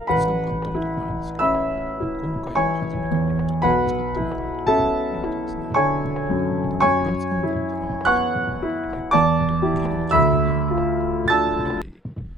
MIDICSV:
0, 0, Header, 1, 2, 480
1, 0, Start_track
1, 0, Key_signature, 3, "major"
1, 0, Tempo, 1304348
1, 38, Time_signature, 3, 2, 24, 8
1, 521, Tempo, 1151631
1, 1001, Tempo, 1067616
1, 2921, Tempo, 1229508
1, 3401, Tempo, 1061947
1, 3881, Tempo, 998336
1, 4361, Tempo, 1147228
1, 5068, End_track
2, 0, Start_track
2, 0, Title_t, "Grand piano"
2, 0, Program_c, 0, 0
2, 0, Control_c, 0, 64, 127
2, 0, Note_on_c, 0, 70, 41
2, 0, Note_on_c, 0, 77, 42
2, 0, Note_on_c, 0, 82, 51
2, 27, Note_on_c, 0, 83, 62
2, 33, Note_on_c, 0, 78, 47
2, 34, Note_on_c, 0, 71, 48
2, 35, Note_on_c, 0, 33, 35
2, 47, Note_off_c, 0, 82, 0
2, 47, Control_c, 0, 64, 0
2, 50, Note_off_c, 0, 70, 0
2, 50, Note_off_c, 0, 77, 0
2, 130, Control_c, 0, 64, 127
2, 274, Note_on_c, 0, 64, 31
2, 504, Note_off_c, 0, 71, 0
2, 504, Note_off_c, 0, 78, 0
2, 509, Note_off_c, 0, 83, 0
2, 511, Note_on_c, 0, 88, 66
2, 515, Note_on_c, 0, 83, 49
2, 516, Note_on_c, 0, 76, 49
2, 519, Note_on_c, 0, 61, 28
2, 670, Note_off_c, 0, 64, 0
2, 765, Note_on_c, 0, 64, 31
2, 908, Note_off_c, 0, 61, 0
2, 981, Note_off_c, 0, 83, 0
2, 982, Note_off_c, 0, 76, 0
2, 995, Note_on_c, 0, 85, 64
2, 996, Note_off_c, 0, 88, 0
2, 998, Note_on_c, 0, 80, 52
2, 999, Note_on_c, 0, 73, 49
2, 1001, Note_on_c, 0, 52, 31
2, 1147, Note_off_c, 0, 64, 0
2, 1244, Note_on_c, 0, 40, 31
2, 1390, Note_off_c, 0, 52, 0
2, 1466, Note_off_c, 0, 33, 0
2, 1466, Note_off_c, 0, 73, 0
2, 1466, Note_off_c, 0, 80, 0
2, 1473, Note_on_c, 0, 83, 70
2, 1479, Note_on_c, 0, 35, 38
2, 1479, Note_on_c, 0, 71, 52
2, 1479, Note_on_c, 0, 78, 53
2, 1482, Note_off_c, 0, 85, 0
2, 1485, Note_off_c, 0, 40, 0
2, 1495, Control_c, 0, 64, 0
2, 1574, Control_c, 0, 64, 127
2, 1717, Note_on_c, 0, 64, 34
2, 1939, Note_off_c, 0, 71, 0
2, 1939, Note_off_c, 0, 78, 0
2, 1944, Note_on_c, 0, 81, 69
2, 1949, Note_on_c, 0, 69, 52
2, 1949, Note_on_c, 0, 76, 46
2, 1951, Note_on_c, 0, 61, 32
2, 1954, Note_off_c, 0, 83, 0
2, 2102, Note_off_c, 0, 64, 0
2, 2199, Note_on_c, 0, 64, 34
2, 2339, Note_off_c, 0, 61, 0
2, 2416, Note_off_c, 0, 69, 0
2, 2416, Note_off_c, 0, 76, 0
2, 2429, Note_on_c, 0, 85, 66
2, 2431, Note_off_c, 0, 81, 0
2, 2435, Note_on_c, 0, 80, 50
2, 2436, Note_on_c, 0, 73, 51
2, 2439, Note_on_c, 0, 50, 32
2, 2581, Note_off_c, 0, 64, 0
2, 2658, Note_off_c, 0, 73, 0
2, 2658, Note_off_c, 0, 80, 0
2, 2671, Note_off_c, 0, 85, 0
2, 2677, Note_on_c, 0, 42, 38
2, 2820, Note_off_c, 0, 50, 0
2, 2899, Note_off_c, 0, 35, 0
2, 2906, Note_on_c, 0, 85, 72
2, 2910, Note_off_c, 0, 42, 0
2, 2910, Note_on_c, 0, 80, 59
2, 2913, Note_on_c, 0, 73, 59
2, 2917, Note_on_c, 0, 42, 41
2, 2926, Control_c, 0, 64, 0
2, 2995, Control_c, 0, 64, 127
2, 3153, Note_on_c, 0, 64, 38
2, 3380, Note_off_c, 0, 80, 0
2, 3381, Note_off_c, 0, 73, 0
2, 3393, Note_off_c, 0, 85, 0
2, 3394, Note_on_c, 0, 90, 80
2, 3399, Note_on_c, 0, 78, 58
2, 3399, Note_on_c, 0, 85, 58
2, 3401, Note_on_c, 0, 59, 39
2, 3551, Note_off_c, 0, 64, 0
2, 3653, Note_on_c, 0, 64, 40
2, 3789, Note_off_c, 0, 59, 0
2, 3860, Note_off_c, 0, 42, 0
2, 3861, Note_off_c, 0, 78, 0
2, 3861, Note_off_c, 0, 85, 0
2, 3873, Note_on_c, 0, 86, 80
2, 3876, Note_off_c, 0, 90, 0
2, 3880, Note_on_c, 0, 74, 61
2, 3881, Note_off_c, 0, 64, 0
2, 3882, Note_on_c, 0, 81, 62
2, 3885, Note_on_c, 0, 40, 48
2, 3888, Control_c, 0, 64, 0
2, 3984, Control_c, 0, 64, 127
2, 4118, Note_on_c, 0, 64, 39
2, 4118, Note_on_c, 0, 67, 40
2, 4341, Note_off_c, 0, 67, 0
2, 4341, Note_off_c, 0, 74, 0
2, 4342, Note_off_c, 0, 64, 0
2, 4342, Note_off_c, 0, 81, 0
2, 4348, Note_off_c, 0, 40, 0
2, 4352, Note_on_c, 0, 88, 85
2, 4357, Note_off_c, 0, 86, 0
2, 4358, Note_on_c, 0, 76, 63
2, 4358, Note_on_c, 0, 83, 60
2, 4362, Note_on_c, 0, 38, 48
2, 4367, Control_c, 0, 64, 0
2, 4446, Control_c, 0, 64, 127
2, 4602, Note_on_c, 0, 65, 42
2, 4832, Note_off_c, 0, 76, 0
2, 4832, Note_off_c, 0, 83, 0
2, 4842, Note_on_c, 0, 93, 79
2, 4844, Note_off_c, 0, 88, 0
2, 4850, Note_on_c, 0, 81, 65
2, 4851, Note_on_c, 0, 88, 63
2, 4853, Note_on_c, 0, 62, 35
2, 4991, Note_off_c, 0, 65, 0
2, 5068, Note_off_c, 0, 38, 0
2, 5068, Note_off_c, 0, 62, 0
2, 5068, Note_off_c, 0, 81, 0
2, 5068, Note_off_c, 0, 88, 0
2, 5068, Note_off_c, 0, 93, 0
2, 5068, End_track
0, 0, End_of_file